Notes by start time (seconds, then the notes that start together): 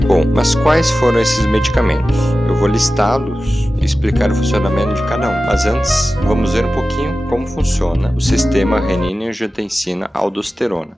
Already playing: A#2
0.00 A#1 A#3 C#4 D#4 G#4
0.05 C5
0.37 A#4
0.54 C#5
0.72 C5
1.40 C2
1.74 B1 A#4
2.02 A#2 A#3 G4
2.07 A#1 C#4 D#4 G#4
2.12 B4
2.19 C5
3.47 G#1
3.81 C#2
4.11 C3 A#3
4.15 C2 D#4 F#4 B4
4.25 C5
4.51 C5
4.68 C#5
4.86 D#5
5.20 F5
5.53 C2
5.72 C#5
5.88 F#1 D#5
6.16 F3 B4
6.20 F1 C4 D#4 C5
6.24 G#4 F5
7.60 F1
7.95 B1
8.24 A#2 F3 C4
8.29 A#1 C#4 G#4 D5
8.39 D#5
8.64 A#4
8.82 C#5
8.98 C5